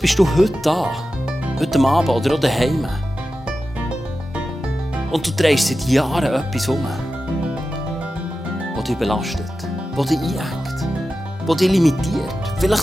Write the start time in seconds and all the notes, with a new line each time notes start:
Already playing: A#1 A#2 G4
0.10 A4
0.25 D3 A#3 D4 F4 A#4 D5 A#5
0.39 D4 F4 C5
0.54 F1 A2 A#4
0.69 A4
0.83 A#2 A#3 F4 D5 A#5
0.98 A#4
1.13 C2 C3 C5
1.28 D5
1.41 E3 G3 C4 E4 C5 G5
1.57 C4 E4 C5
1.71 G1 G2 E5
1.86 D5
2.00 E3 G3 C4 E4 C5 G5
2.15 C4 E4
2.29 C2 C3 D5
2.45 C5
2.58 F1 E3 G3 C4 E4 C5 G5
2.74 G4
2.88 G1 G2 G4
3.03 E4
3.17 A1 C3 C4 E4 G4 C5 G5
3.32 C4
3.46 A#1 A#2 D5
3.62 D4
3.75 D3 A#3 D4 F4 D5 A#5
3.90 D4 F4 C5
4.05 F1 F2 D4
4.20 D4
4.34 D3 A#3 D4 F4 A#4 D5 A#5
4.49 D4
4.63 C2 C3 A4
4.79 G4
4.92 E3 G3 C4 E4 G4 C5 G5
5.08 G3
5.22 G2 C4
5.37 E4
5.51 E3 G3 C4 E4 C5 G5
5.67 C4
5.81 C2 C3 E4
5.96 G4
6.10 E3 G3 C4 E4
6.25 C4 E4 G4 F#5
6.39 G1 G2 C4 G5
6.55 E4 F5
6.69 E3 G3 C4 E4 E5
6.84 C4 D5
6.98 C2 C3 E4 E5
7.13 G3 F5
7.27 E3 G3 C4 E4 D5
7.42 G3 C4 E4 B4
7.57 G1 D3 G4 C5
7.72 E4 D5
7.86 E3 C4 E5
8.01 G3 F5
8.15 F2 F3 G3 G5
8.30 C4 C5
8.44 F3 G3 C4 G4 F5
8.60 C4 A5
8.74 C2 C3 G4 G5
8.90 G3
9.04 F3 G3 C4 F4 G4
9.20 G4
9.33 F2 F3 F4
9.49 G3
9.62 F3 G3 C4 F4 G4
9.78 G3
9.92 C2 C3 G4
10.07 F4 G5
10.21 F3 G3 C4 G4 F5
10.36 G3 D#5
10.51 C2 C3 G3 E5
10.66 C4 F5
10.80 E3 G3 C4 E4 G5
10.95 C4 E4 G#5
11.10 G2 G4 G5
11.25 G3
11.40 E3 G3 C4 E4
11.54 G4 F5
11.68 C2 C3 G3 E5
11.84 E4 D5
11.98 C2 E3 G3 C4 E4 C5
12.13 G4 A#4
12.27 A#1 G2 E4 C5
12.42 G3 D5
12.57 A1 E3 G3 C4 E4 E5
12.72 C4 E4 G5